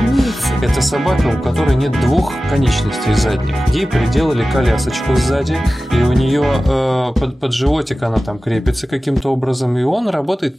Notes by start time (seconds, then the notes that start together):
Already playing: B1 G#3 D#4 F#4 B4
0.06 muted clean electric guitar stroke, closed hi-hat, shaker
0.18 muted clean electric guitar stroke, kick, snare, closed hi-hat, high conga, shaker
0.32 muted clean electric guitar stroke, shaker
0.43 C2 B3 F#4 G#4, open hi-hat
0.56 muted clean electric guitar stroke, closed hi-hat, high conga, shaker
0.68 C#2 C#3 B3 E4 G#4, kick, closed hi-hat, muted conga, shaker
0.82 muted clean electric guitar stroke, shaker
0.93 B3 E4 G#4, open hi-hat, muted conga
1.07 C#2 B3 E4 G#4, closed hi-hat, shaker
1.18 D#2 B3 E4 G#4, kick, snare, closed hi-hat, high conga, shaker
1.31 muted clean electric guitar stroke, shaker
1.43 E2, muted clean electric guitar stroke, open hi-hat
1.56 B3 E4 G#4, closed hi-hat, shaker
1.68 kick, closed hi-hat, shaker
1.80 muted clean electric guitar stroke, shaker
1.93 D#2 B3 E4 G#4, open hi-hat, muted conga, low conga, shaker
2.05 muted clean electric guitar stroke, closed hi-hat, shaker
2.17 muted clean electric guitar stroke, kick, snare, closed hi-hat, high conga, shaker
2.30 B3 E4 G#4, shaker
2.41 G1 B3 E4 G#4, open hi-hat
2.54 muted clean electric guitar stroke, closed hi-hat, high conga, shaker
2.65 G#1 G#3 B3 D#4 F#4 G#4 B4, kick, closed hi-hat, muted conga, shaker
2.79 muted clean electric guitar stroke, shaker
2.89 B3 F#4 G#4, open hi-hat, muted conga
3.03 G#1 B3 F#4 G#4, closed hi-hat, shaker
3.15 B1 B3 F#4 G#4, kick, snare, closed hi-hat, high conga, shaker
3.28 muted clean electric guitar stroke, shaker
3.40 C#2, muted clean electric guitar stroke, open hi-hat
3.53 B3 F#4 G#4, closed hi-hat, shaker
3.66 kick, closed hi-hat, shaker
3.79 muted clean electric guitar stroke, shaker
3.91 B1 B3 F#4 G#4, open hi-hat, muted conga, low conga, shaker
4.05 muted clean electric guitar stroke, closed hi-hat, shaker
4.16 muted clean electric guitar stroke, kick, snare, closed hi-hat, high conga, shaker
4.29 muted clean electric guitar stroke, shaker
4.40 C2 B3 F#4 G#4, open hi-hat
4.53 muted clean electric guitar stroke, closed hi-hat, high conga, shaker
4.64 C#2 C#3 B3 E4 G#4, kick, closed hi-hat, muted conga, shaker
4.78 muted clean electric guitar stroke, shaker
4.90 B3 E4 G#4, open hi-hat, muted conga
5.03 C#2 B3 E4 G#4, closed hi-hat, shaker
5.15 D#2 B3 E4 G#4, kick, snare, closed hi-hat, high conga, shaker
5.28 muted clean electric guitar stroke, shaker
5.41 E2, muted clean electric guitar stroke, open hi-hat
5.54 B3 E4 G#4, closed hi-hat, shaker
5.65 kick, closed hi-hat, shaker
5.78 muted clean electric guitar stroke, shaker
5.90 D#2 B3 E4 G#4, open hi-hat, muted conga, low conga, shaker
6.04 muted clean electric guitar stroke, closed hi-hat, shaker
6.15 muted clean electric guitar stroke, kick, snare, closed hi-hat, high conga, shaker
6.29 muted clean electric guitar stroke, shaker
6.42 G1 B3 E4 G#4, open hi-hat
6.54 muted clean electric guitar stroke, closed hi-hat, high conga, shaker
6.65 kick, closed hi-hat, muted conga
6.91 muted conga
7.04 closed hi-hat
7.15 kick, snare, closed hi-hat, high conga
7.54 closed hi-hat
7.66 kick, closed hi-hat, muted conga
7.91 muted conga, low conga
8.05 closed hi-hat
8.16 kick, snare, closed hi-hat, high conga
8.54 closed hi-hat, high conga
8.66 kick, closed hi-hat, muted conga
8.91 muted conga
9.05 closed hi-hat
9.16 kick, snare, closed hi-hat, high conga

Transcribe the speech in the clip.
Понимаете? Это собака, у которой нет двух конечностей задних. Ей приделали колясочку сзади, и у нее э, под, под животик она там крепится каким-то образом, и он работает